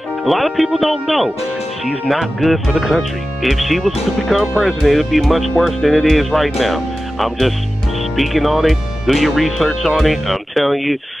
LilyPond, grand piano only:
\new Staff \with { instrumentName = "Grand piano" } { \time 6/8 \key f \minor \tempo 4. = 46 <ees ees' g' bes'>4. <ees' ges' g' bes'>4. | <des des' f' aes'>4. <c aes c' e' g' aes' bes'>4. | <c c' f' aes'>4. <c' f' g''>4. | <bes, aes bes d' f' a' bes'>4. <aes bes d' f' aes' bes'>4. | }